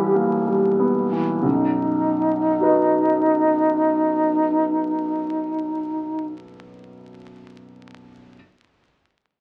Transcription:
Already playing: B1 B2 E3 G3 B3 G4
0.14 A#3
0.47 G3
0.79 B3
1.12 E3
1.42 B1 F#2 D#4
2.60 F#4 B4
2.65 D#5

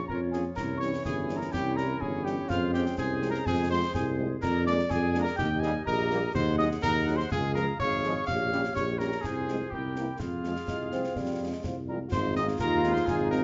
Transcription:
Already playing: F3 C#4
0.07 F2 F4 A#4 C#5 A#5, concert bass drum
0.31 F3 A#3 C#4 G#4 G#5, snare
0.56 C2 E3 C#4 E4 A#4 C#5 A#5, concert bass drum, snare, crash
0.77 C#5 C#6
0.82 E3 G3 C#4, snare
0.94 snare
1.05 G1 G#4 G#5, concert bass drum, snare
1.29 E3 G3 C#4, snare
1.36 A#4 A#5
1.41 snare
1.52 C2 E4 G4 C#5 G5, concert bass drum, snare
1.75 E3 G3 C#4 A#4 A#5, snare
2.00 G1 G#4 G#5, concert bass drum
2.23 E3 G3 C#4 G4 G5, snare
2.49 F2 G#3 F4 G#4 C5 F5, concert bass drum, snare
2.73 F3 G#3 C4 G4 G5, snare
2.86 snare
2.98 C2 G#4 C5 G#5, concert bass drum, snare
3.21 F3 G#3 C4, snare
3.29 A#4 A#5
3.34 snare
3.46 F2 C4 G#4 C5 G#5, concert bass drum, snare
3.69 F3 G#3 C4 C5 C6
3.94 C2 G#4 C5 G#5, concert bass drum, snare
4.17 F3 G#3 C4
4.42 F2 G#4 A#4 D5 A#5, concert bass drum, snare, crash
4.65 G#3 A#3 D4 D5 D6, snare
4.79 snare
4.89 F2 G#4 D5 G#5, concert bass drum, snare
5.14 G#3 A#3 D4, snare
5.21 A#4 A#5
5.27 snare
5.35 D#2 G4 D#5 G5, concert bass drum, snare
5.60 G3 A#3 D#4 G#5, snare
5.64 G#4
5.85 A#1 G4 A#4 D#5 A#5, concert bass drum
6.10 G3 A#3 D#4, snare
6.34 D#2 G#4 C5 F#5 C6, concert bass drum, snare
6.58 F#3 G#3 D#4 D#5 D#6, snare
6.71 snare
6.82 D#2 A#4 A#5, concert bass drum, snare
7.06 F#3 G#3 D#4, snare
7.16 C5 C6, snare
7.32 C#2 G#4 F5 G#5, concert bass drum, snare
7.54 F3 G#3 G#4 A#4 A#5, snare
7.80 G#1 G#4 C#5 F5 C#6, concert bass drum
8.03 F3 G#3 G#4, snare
8.27 A#1 G4 C#5 F5 F6, concert bass drum, snare, crash
8.51 G3 C#4 G4, snare
8.64 snare
8.75 A#1 G4 C#5 C#6, concert bass drum, snare
8.98 G3 C#4 G4 A#4 A#5, snare
9.12 snare
9.21 C2 G#4, concert bass drum, snare
9.26 F4 C5 G#5
9.47 F3 G#3 C4 F4, snare
9.70 C2 G4 A#4 G5, concert bass drum
9.74 E4
9.95 E3 A#3 C4 E4, snare
10.19 F2 F4 G#4 F5, concert bass drum, snare
10.44 F3 G#3 C4 F4, snare
10.56 snare
10.68 C2 G#3, concert bass drum, snare
10.91 F3 G#3 C4 F4, snare
11.04 snare
11.16 F2 G3, concert bass drum, snare
11.40 F3 G#3 C4 F4
11.49 G#3
11.64 C2 F3, concert bass drum, snare
11.87 F3 G3 G#3 C4 F4 A#4 A#5
12.11 G#1 D#4 F4 G#4 C5 C6, concert bass drum, snare, crash
12.35 G#3 C4 D#4 D#5 D#6, snare
12.48 snare
12.59 D#2 A#4 A#5, concert bass drum, snare
12.83 G#3 C4 D#4, snare
12.92 C5 C6, snare
13.06 G#1 G#4 G#5, concert bass drum, snare
13.31 G#3 C4 D#4 A#4 A#5, snare

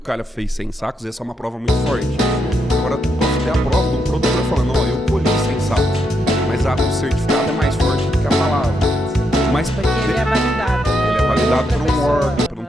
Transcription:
1.68 B1 D#3 A3 B3 D#4 F#4 A4, kick, closed hi-hat, tambourine
1.85 snare
2.01 C#2, closed hi-hat
2.19 B1 B3 D#4 F#4 G#4 A4 B4 D#5, snare, closed hi-hat, tambourine
2.52 B1, kick, closed hi-hat
2.70 B3 D#4 F#4 A4, kick, closed hi-hat, tambourine
3.03 D#2, kick, closed hi-hat
3.21 C#2 B3 D#4 F#4 A4 B4 D#5, snare, closed hi-hat, tambourine
3.38 snare
3.54 B1 D#4 A4 B4 D#5, kick, closed hi-hat
3.72 B1 B3 D#4 F#4 B4, kick, closed hi-hat, tambourine
4.05 C#2, closed hi-hat
4.23 B1 B3 D#4 F#4 A4 B4 D#5, snare, closed hi-hat, tambourine
4.56 B1, kick, closed hi-hat
4.74 B3 D#4 F#4 A4, kick, closed hi-hat, tambourine
5.08 D#2, kick, closed hi-hat
5.25 G#1 B3 D#4 F#4 A4 B4 D#5, snare, closed hi-hat, tambourine
5.43 snare
5.58 G1, open hi-hat
5.76 F#1 E3 A3 C#4 E4 F#4 A4, kick, closed hi-hat, tambourine
5.93 snare
6.10 G#1, closed hi-hat
6.27 C#4 E4 F#4 A4 E5, snare, closed hi-hat, tambourine
6.60 F#1, kick, closed hi-hat
6.77 C#4 E4 F#4 A4, kick, closed hi-hat, tambourine
7.11 A1, kick, closed hi-hat
7.28 C#4 E4 F#4 A4 E5, snare, closed hi-hat, tambourine
7.46 muted fingered electric bass stroke, snare
7.62 G#1 C#4 F#4 A4 E5, kick, closed hi-hat
7.80 F#1 C#4 E4 F#4 B4, kick, closed hi-hat, tambourine
7.97 snare
8.13 G#1, kick, closed hi-hat
8.30 F#1 C#4 E4 F#4 A4 E5, snare, closed hi-hat, tambourine
8.64 F#1, kick, closed hi-hat
8.81 C#4 E4 F#4 A4, kick, closed hi-hat, tambourine
9.15 A1, kick, closed hi-hat
9.33 C#2 C#4 E4 F#4 A4 E5, snare, closed hi-hat, tambourine
9.66 C2, snare, closed hi-hat
9.83 B1 B3 D#4 F#4 A4, kick, crash, tambourine
10.00 snare
10.16 C#2, closed hi-hat
10.25 A4
10.34 B3 D#4 F#4 A4 D#5, snare, closed hi-hat, tambourine
10.66 B1 B4, kick, closed hi-hat
10.84 A1 B3 D#4 F#4 G#4 D#5, kick, closed hi-hat, tambourine
11.18 C#2 B3 D#4 F#4 A4, kick, closed hi-hat
11.36 D#2 B3 D#4 F#4 A4 D#5, snare, closed hi-hat, tambourine
11.54 snare
11.70 B1, kick, snare, closed hi-hat
11.88 B1 B3 D#4 F#4 B4, kick, closed hi-hat, tambourine
12.21 C#2, closed hi-hat
12.38 B1 B3 D#4 F#4 A4 D#5, snare, closed hi-hat, tambourine

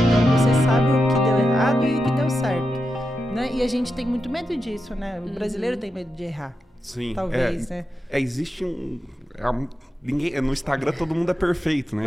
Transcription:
Already playing: A#1 F2 D#3 A#3 C4 F4 C5 D#5 A#5
0.04 C4
0.26 C3 G4 C5
0.49 C4
0.71 G4
0.93 C4
1.15 G4
1.38 A#3
1.60 G4
1.83 C4
2.05 C3 G4
2.27 C4
2.50 G4
2.72 C4
2.95 G4
3.17 A#3
3.40 G4
3.62 C4
3.84 F2 F4 A#5
4.07 C4
4.29 F4
4.51 C4
4.73 F4
4.96 A#3
5.19 F4
5.41 C4
5.63 F2 F4 F5
5.86 C4
6.08 F4
6.31 C4
6.53 F4
6.76 A#3
6.98 F4
7.21 C4

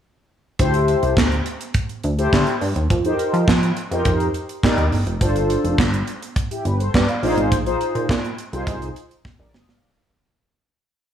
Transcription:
0.59 D2 E4 G4 A4 C5, kick, closed hi-hat
0.74 closed hi-hat
0.88 closed hi-hat
1.03 C2, closed hi-hat
1.17 D2, kick, snare, clap
1.32 closed hi-hat
1.46 closed hi-hat
1.61 closed hi-hat
1.74 kick, closed hi-hat
1.89 closed hi-hat
2.04 D2, closed hi-hat
2.18 E4 G4 A4 C5, closed hi-hat
2.33 D3, kick, snare, clap
2.47 closed hi-hat
2.61 G2, open hi-hat
2.76 D#2, closed hi-hat
2.90 F2 A#4 C5, kick, closed hi-hat
3.05 D#4 G4 A4 C5, closed hi-hat
3.12 A#4
3.19 closed hi-hat
3.33 F3, closed hi-hat
3.48 F3, kick, snare, clap
3.63 closed hi-hat
3.77 closed hi-hat
3.91 F2 D#4 G4 A#4 C5, closed hi-hat
4.05 F2, kick, closed hi-hat
4.20 closed hi-hat
4.34 closed hi-hat
4.49 closed hi-hat
4.63 D#4 G4 A#4 D5, kick, snare, clap
4.78 D#2, closed hi-hat
4.92 G1, open hi-hat
5.06 F1 A#4 C5, closed hi-hat
5.21 G1 D4 F4 A4 C5, kick, closed hi-hat
5.36 closed hi-hat
5.50 closed hi-hat
5.64 F1, closed hi-hat
5.78 G1, kick, snare, clap
5.94 closed hi-hat
6.07 closed hi-hat
6.22 closed hi-hat
6.36 kick, closed hi-hat
6.51 E4 G4, closed hi-hat
6.65 G1 G4 B4, closed hi-hat
6.80 A4 C5, closed hi-hat
6.94 G2 B4 D5, kick, snare, clap
7.09 D5 F5, closed hi-hat
7.23 A#1 D#4 F4 G#4 C5, open hi-hat
7.37 G#1, closed hi-hat
7.52 A#1, kick, closed hi-hat
7.66 D#4 F4 G#4 C5, closed hi-hat
7.81 closed hi-hat
7.95 A#2, closed hi-hat
8.09 A#2, kick, snare, clap
8.25 closed hi-hat
8.38 closed hi-hat
8.52 C2 D#4 F4 G#4 C5, closed hi-hat
8.67 C2, kick, closed hi-hat
8.82 closed hi-hat
8.96 closed hi-hat
9.11 closed hi-hat
9.25 kick, snare
9.39 A#1 A#4 D5
9.53 G1 C5 D#5, snare
9.68 G#1 D5 F5, snare

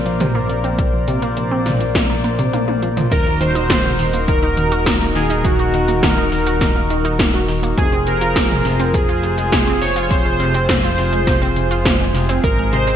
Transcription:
Already playing: A#1 A#3 A#4 C5 D5
0.06 F3, closed hi-hat
0.20 C3, closed hi-hat, mid tom
0.35 A#3
0.49 C3, closed hi-hat
0.64 C4, closed hi-hat
0.79 C3, kick, closed hi-hat
0.93 F3
1.08 C3, closed hi-hat
1.22 A#3, closed hi-hat
1.37 C3, closed hi-hat
1.51 C4
1.66 C3, snare, closed hi-hat, mid tom
1.80 F3, closed hi-hat
1.95 C3, kick, snare, closed hi-hat
2.10 A#3
2.24 A#3, closed hi-hat
2.39 C3, closed hi-hat
2.53 A#3, closed hi-hat, high tom
2.68 A#3, high tom
2.82 F3, closed hi-hat
2.97 F3, closed hi-hat, mid tom
3.11 D#1 D#3 D#4 F#4 A#4, kick, closed hi-hat, crash, cabasa
3.26 A#3, cabasa
3.41 D#3 C5, closed hi-hat
3.55 D#4, closed hi-hat, cabasa
3.70 D#3, kick, snare, closed hi-hat, cabasa
3.84 F#4, mid tom, cabasa
3.99 D#3, open hi-hat
4.13 A#3, closed hi-hat, cabasa
4.28 D#3 A#4, kick, closed hi-hat, cabasa
4.43 D#4, cabasa
4.57 D#3, closed hi-hat
4.72 F#4, closed hi-hat, cabasa
4.86 D#3, kick, snare, closed hi-hat, cabasa
5.01 A#3, cabasa
5.15 D#3 G#4, open hi-hat
5.30 D#4, closed hi-hat, cabasa
5.45 D#3 F#4, kick, closed hi-hat, cabasa
5.59 F#4, cabasa
5.74 D#3, closed hi-hat
5.88 A#3, closed hi-hat, cabasa
6.03 D#3 A#4, kick, snare, closed hi-hat, cabasa
6.17 D#4, cabasa
6.32 D#3, open hi-hat
6.47 F#4, closed hi-hat, cabasa
6.61 D#3, kick, snare, closed hi-hat, cabasa
6.76 A#3, cabasa
6.90 D#3, closed hi-hat
7.05 D#4, closed hi-hat, cabasa
7.19 D#3, kick, snare, closed hi-hat, cabasa
7.34 F#4, cabasa
7.48 D#3, open hi-hat
7.63 A#3, closed hi-hat, cabasa
7.78 F1 C3 F4 G#4 C5, kick, closed hi-hat, cabasa
7.92 C4, cabasa
8.07 C3 A#4, closed hi-hat
8.21 F4, closed hi-hat, cabasa
8.36 C3, kick, snare, closed hi-hat, cabasa
8.50 G#3, mid tom, cabasa
8.65 C3, open hi-hat
8.80 C4, closed hi-hat, cabasa
8.94 C3 G#4, kick, closed hi-hat, cabasa
9.09 F4, cabasa
9.23 C3, closed hi-hat
9.38 G#3, closed hi-hat, cabasa
9.52 C3, kick, snare, closed hi-hat, cabasa
9.67 C4, cabasa
9.81 C3 C#5, open hi-hat
9.96 F4, closed hi-hat, cabasa
10.10 C3 C5, kick, closed hi-hat, cabasa
10.25 G#3, cabasa
10.40 C3, closed hi-hat
10.54 C4, closed hi-hat, cabasa
10.69 C3 C5, kick, snare, closed hi-hat, cabasa
10.83 F4, cabasa
10.98 C3, open hi-hat
11.13 G#3, closed hi-hat, cabasa
11.27 C3, kick, snare, closed hi-hat, cabasa
11.42 C4, cabasa
11.56 C3, closed hi-hat
11.71 F4, closed hi-hat, cabasa
11.85 C3, kick, snare, closed hi-hat, cabasa
12.00 G#3, cabasa
12.14 C3, open hi-hat
12.29 C4, closed hi-hat, cabasa
12.44 G#1 C3 G#3 A#4 C5 D#5, kick, closed hi-hat, cabasa
12.58 G#3, cabasa
12.73 C3 C5, closed hi-hat
12.87 C4, closed hi-hat, cabasa

